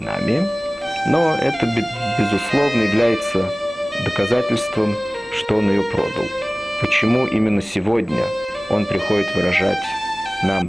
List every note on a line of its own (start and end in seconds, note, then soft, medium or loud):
0.05 0.81 D5 soft
0.85 1.53 G5 soft
1.53 1.97 F5 soft
1.98 3.04 C5 medium
1.98 2.47 F5 medium
2.51 3.04 D#5 medium
3.03 3.46 D5 medium
3.48 3.90 D5 medium
3.92 4.33 D#5 soft
4.32 4.73 D5 medium
4.75 5.16 C5 soft
5.14 5.54 A#4 soft
5.55 5.97 A#4 medium
5.98 6.41 C5 medium
6.41 7.26 D5 soft
8.11 8.52 C5 medium
8.55 8.98 D5 soft
8.99 9.56 D#5 soft
9.55 9.84 G5 medium
9.84 10.26 A5 medium
10.26 10.62 G5 medium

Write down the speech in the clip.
нами, но это, безусловно, является доказательством, что он ее продал. Почему именно сегодня он приходит выражать нам